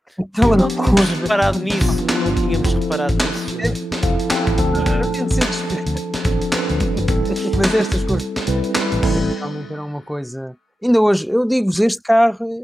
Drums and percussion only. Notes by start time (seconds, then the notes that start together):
0.42 kick, closed hi-hat
0.59 closed hi-hat
0.70 closed hi-hat
0.87 kick, closed hi-hat
0.97 snare, clap, closed hi-hat
1.15 closed hi-hat
1.26 closed hi-hat
1.42 closed hi-hat
1.53 closed hi-hat
1.70 snare, closed hi-hat
1.81 kick, closed hi-hat
1.98 closed hi-hat
2.09 snare, clap, closed hi-hat
2.26 closed hi-hat
2.37 kick, closed hi-hat
2.54 closed hi-hat
2.65 kick, closed hi-hat
2.82 closed hi-hat
2.92 closed hi-hat
3.09 kick, closed hi-hat
3.20 snare, clap, closed hi-hat
3.37 closed hi-hat
3.48 closed hi-hat
3.65 closed hi-hat
3.75 closed hi-hat
3.92 snare, closed hi-hat
4.03 kick, closed hi-hat
4.20 closed hi-hat
4.30 snare, clap, closed hi-hat
4.47 kick, closed hi-hat
4.58 kick, closed hi-hat
4.75 closed hi-hat
4.86 kick, closed hi-hat
5.03 closed hi-hat
5.14 closed hi-hat
5.31 kick, closed hi-hat
5.42 snare, clap, closed hi-hat
5.59 closed hi-hat
5.70 closed hi-hat
5.87 closed hi-hat
5.97 closed hi-hat
6.14 snare, closed hi-hat
6.25 kick, closed hi-hat
6.42 closed hi-hat
6.52 snare, clap, closed hi-hat
6.70 closed hi-hat
6.80 kick, closed hi-hat
6.97 closed hi-hat
7.08 kick, closed hi-hat
7.25 closed hi-hat
7.36 closed hi-hat
7.53 kick, closed hi-hat
7.64 snare, clap, closed hi-hat
7.81 closed hi-hat
7.92 kick, closed hi-hat
8.09 closed hi-hat
8.20 closed hi-hat
8.36 snare, closed hi-hat
8.47 closed hi-hat
8.64 closed hi-hat
8.75 snare, clap, closed hi-hat
8.92 closed hi-hat
9.03 kick, crash